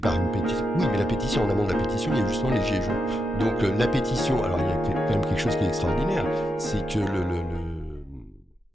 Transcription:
0.03 A#2 A#3 D#4 G#4 C5
0.43 A#2 A#3 D#4 G#4 A#4
0.81 A#2 A#3 D4 G#4 C5
0.88 D#4
1.32 A#2 A#3 D#4 G#4 C5
1.72 A#2 A#3 D#4 G#4 C5
2.10 A#2 A#3 D#4 G#4 C5
2.50 A#2 A#3 D#4 G#4 D#5
2.87 A#2 A#3 D4 G#4 C5
2.95 D#4
3.39 A#2 A#3 D#4 G#4 C5
3.79 A#2 A#3 D#4 G#4 C5
4.17 D#3 A#3 F4 G#4 C#5
4.57 D#3 A#3 F4 G#4 C#5
4.94 D#3 A#3 F4 G#4 C#5
5.46 D#3 A#3 F4 G#4 D#5
5.86 D#3 A#3 F4 G#4 A#4
6.24 D#3 A#3 F4 G#4 C#5
6.64 D#3 A#3 F4 G#4 C5
7.01 D#3 A#3 F4 G#4 B4 A#5
7.09 C5
7.28 G#5
7.53 D#3 A#3 F4 G#4 A#4 F5
7.80 F5
7.93 D#3 A#3 F4 G#4 D#5
8.06 D#5

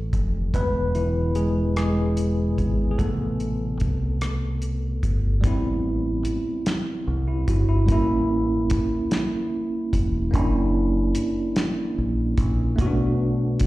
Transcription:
Already playing: E3 G3 A3 A4
0.13 F1, kick, closed hi-hat
0.54 E1 D3 G#3 B3 B4, kick, closed hi-hat
0.95 E3 E4, closed hi-hat
1.35 G#3 G#4, closed hi-hat
1.76 G#3 G#4, cross-stick, closed hi-hat
2.17 closed hi-hat
2.58 G#1 D3 G#3 B3, kick, closed hi-hat
2.91 G#4
2.98 A1 C3 G3 A3 B3 A4, kick, closed hi-hat
3.40 closed hi-hat
3.80 C2, kick, closed hi-hat
4.21 cross-stick, closed hi-hat
4.62 closed hi-hat
5.03 G1, kick, closed hi-hat
5.41 A1 G3 B3 C4, kick, closed hi-hat
5.47 E4
6.25 muted fingered electric bass stroke, closed hi-hat
6.66 snare, closed hi-hat
7.08 C2
7.28 E4
7.48 G1 F#4, kick, closed hi-hat
7.69 E4
7.86 A1 G3 A#3 C#4, kick, closed hi-hat
7.92 E4
8.70 kick, closed hi-hat
9.11 snare, closed hi-hat
9.93 E1, kick, closed hi-hat
10.31 F#1 A#3 C#4 D4, kick, closed hi-hat
10.37 E4
11.15 muted fingered electric bass stroke, closed hi-hat
11.56 snare, closed hi-hat
11.98 A#1
12.38 A#1, kick, closed hi-hat
12.76 B1 A3 B3 C#4, kick, closed hi-hat
12.82 F#4
12.86 D4
13.60 kick, closed hi-hat

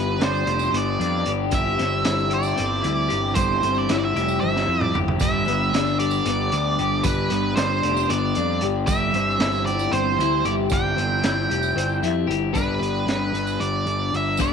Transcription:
Already playing: G1 G3 B3 D4 E4 G4 B4
0.20 G1 D4, snare, closed hi-hat
0.24 C5
0.35 tambourine
0.46 F1 G4, closed hi-hat
0.59 tambourine
0.72 G1 B3 D5, closed hi-hat
1.00 F2 D4, closed hi-hat
1.26 G1 G4, closed hi-hat
1.51 G1 G3 C4 E4 G4 E5, kick, closed hi-hat, tambourine
1.78 G1 C4, snare, closed hi-hat, tambourine
2.05 G1 E4, snare, closed hi-hat
2.18 tambourine
2.30 G4, closed hi-hat
2.34 D5
2.43 tambourine
2.56 G1 C4, closed hi-hat
2.83 D2 E4, closed hi-hat
3.08 G1 G4, closed hi-hat
3.35 G1 G3 C5, kick, closed hi-hat, tambourine
3.62 G1 C4, closed hi-hat, tambourine
3.75 D5, tambourine
3.89 G1 E4, snare, closed hi-hat
3.93 E5
3.99 D5
4.05 E5
4.16 F1 G4, snare, closed hi-hat
4.28 tambourine
4.40 G1 C4 E5, high tom, tambourine
4.56 snare
4.66 F2 E4
4.81 D5, mid tom
4.94 G1 G4, floor tom, tambourine
5.08 floor tom
5.19 G1 G3 D4 E5, kick, closed hi-hat, tambourine
5.44 G1 B3, closed hi-hat, tambourine
5.73 G1 D4, snare, closed hi-hat
5.85 tambourine
5.99 G4 D5, closed hi-hat
6.11 tambourine
6.26 G1 B3, closed hi-hat
6.52 D2 D4, closed hi-hat
6.79 G1 G4, closed hi-hat
7.04 G1 G3 B4, kick, closed hi-hat, tambourine
7.30 G1 B3, closed hi-hat, tambourine
7.56 G1 D4 C5, snare, closed hi-hat
7.71 tambourine
7.83 F1 G4, closed hi-hat
7.97 tambourine
8.09 G1 B3 D5, closed hi-hat
8.35 F2 D4, closed hi-hat
8.61 G1 G4, closed hi-hat
8.85 G1 G3 C4 E4 E5, kick, closed hi-hat, tambourine
8.90 G3
9.14 G1 C4, closed hi-hat, tambourine
9.40 G1 E4, snare, closed hi-hat
9.52 tambourine
9.66 G4 D5, closed hi-hat
9.79 tambourine
9.92 G1 C4 C5, closed hi-hat
10.18 D2 E4, closed hi-hat
10.45 G1 G4 D5, closed hi-hat
10.70 G1 G3 G5, kick, closed hi-hat, tambourine
10.96 G1 C4, closed hi-hat
11.23 G1 E4, snare, closed hi-hat, tambourine
11.50 F1 G4, closed hi-hat
11.63 tambourine
11.76 G1 C4, closed hi-hat
11.89 tambourine
12.03 F2 E4, closed hi-hat, tambourine
12.27 G1 G4, closed hi-hat
12.53 G1 G3 B3 D4 G4 B4, kick, closed hi-hat, tambourine
12.81 G1, closed hi-hat
12.96 tambourine
13.07 G1, snare, closed hi-hat
13.33 G1, closed hi-hat
13.47 tambourine
13.60 G1 D5, closed hi-hat
13.86 G1, closed hi-hat
14.13 G1 E5, closed hi-hat
14.37 G1 G3 B3 D4 G4 D5, kick, closed hi-hat, tambourine

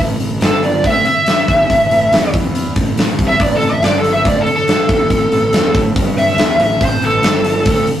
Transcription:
0.00 A1
0.20 A1, open hi-hat
0.41 G1 A4, snare, open hi-hat
0.63 D5, open hi-hat
0.84 D2 E5, kick, open hi-hat
1.05 E5, open hi-hat
1.26 snare, open hi-hat
1.48 D#2, kick, open hi-hat
1.70 A1, kick, open hi-hat
1.90 A1, open hi-hat
2.12 E2, snare, open hi-hat
2.34 E2, kick, open hi-hat
2.55 open hi-hat
2.76 A1, kick, open hi-hat
2.98 snare, open hi-hat
3.19 C2, kick, open hi-hat
3.28 E5
3.39 A1 D5, kick, open hi-hat
3.55 A4
3.60 A1, open hi-hat
3.69 E5
3.81 G1 D5, snare, open hi-hat
3.98 A4
4.04 open hi-hat
4.13 E5
4.25 D2 D5, kick, open hi-hat
4.41 A4
4.47 open hi-hat
4.56 A4, snare
4.68 snare, open hi-hat
4.89 D#2, kick, open hi-hat
5.10 A1, kick, open hi-hat
5.31 A1, open hi-hat
5.53 E2, snare, open hi-hat
5.74 A2, kick, open hi-hat
5.96 G2, kick, open hi-hat
6.18 E5, open hi-hat
6.30 snare
6.36 E2, snare, open hi-hat
6.58 A1 E5, open hi-hat
6.81 A1 C5, kick, open hi-hat
7.01 A1, open hi-hat
7.05 A4
7.22 G1, snare, open hi-hat
7.44 open hi-hat
7.65 D2, kick, open hi-hat
7.87 open hi-hat

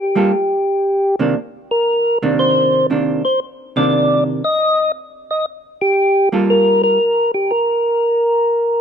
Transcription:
Already playing: G4
0.15 G3 A#3 F4 A4
1.19 C3 D#3 A#3 D4
1.71 A#4
2.22 C3 D#3 A#3 D4
2.39 C5
2.90 C3 D#3 A#3 D4
3.25 C5
3.76 C3 D#3 A#3 D4 D5
4.44 D#5
5.31 D#5
5.81 G4
6.32 G3 A#3 F4 A4
6.50 A#4
6.84 A#4
7.34 G4
7.51 A#4

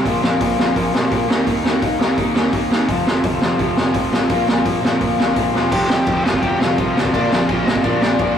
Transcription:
0.03 A#1 A#2 F3 A#3, kick, open hi-hat
0.22 A#1 A#2 F3 A#3, snare
0.40 A#1 A#2 F3 A#3, kick, open hi-hat
0.58 A#1 A#2 F3 A#3, snare
0.75 A#1 A#2 F3 A#3, kick, open hi-hat
0.93 A#1 A#2 F3 A#3, snare
1.11 A#1 A#2 F3 A#3, kick, open hi-hat
1.28 D#2 D#3 A#3 D#4, snare
1.46 D#2 D#3 A#3 D#4, kick, open hi-hat
1.63 D#2 D#3 A#3 D#4, snare
1.81 D#2 D#3 A#3 D#4, kick, open hi-hat
1.99 D#2 D#3 A#3 D#4, snare
2.16 D#2 D#3 A#3 D#4, kick, open hi-hat
2.34 D#2 D#3 A#3 D#4, snare
2.52 D#2 D#3 A#3 D#4, kick, open hi-hat
2.69 D#2 D#3 A#3 D#4, snare
2.87 F1 F2 C3 F3, kick, open hi-hat
3.05 F1 F2 C3 F3, snare
3.23 F1 F2 C3 F3, kick, open hi-hat
3.41 F1 F2 C3 F3, snare
3.58 F1 F2 C3 F3, kick, open hi-hat
3.76 F1 F2 C3 F3, snare
3.94 F1 F2 C3 F3, kick, open hi-hat
4.12 A1 F2 C3 F3, snare
4.29 A#1 A#2 F3 A#3, kick, open hi-hat
4.47 A#1 A#2 F3 A#3, snare
4.64 A#1 A#2 F3 A#3, kick, open hi-hat
4.82 A#1 A#2 F3 A#3, snare
5.00 A#1 A#2 F3 A#3, kick, open hi-hat
5.17 A#1 A#2 F3 A#3, snare
5.34 A#1 A#2 F3 A#3, kick, open hi-hat
5.52 E1 A#2 F3 A#3, snare
5.70 F1 F2 C3 F3 G4 G5, kick, crash
5.88 F2 C3 F3, snare
6.05 F1 F2 C3 F3, kick, crash
6.24 F2 C3 F3 F4 F5, snare
6.34 kick
6.41 F1 F2 C3 F3 G4 G5, kick, crash
6.59 F1 F2 C3 F3 F4 F5, snare
6.77 C2 F2 C3 F3 F4 F5, kick, crash
6.95 F2 C3 F3, snare
7.05 kick
7.13 A#1 A#2 F3 A#3 D4 D5, kick, crash
7.30 A#1 A#2 F3 A#3 D4 D5, snare
7.47 A#1 A#2 F3 A#3 F4 F5, kick, crash
7.65 A#1 A#2 F3 A#3 D#4 D#5, snare
7.75 kick
7.83 A#1 A#2 F3 A#3 D4 D5, kick, crash
8.02 A#2 F3 A#3, snare
8.19 F2 A#2 F3 A#3, kick, crash

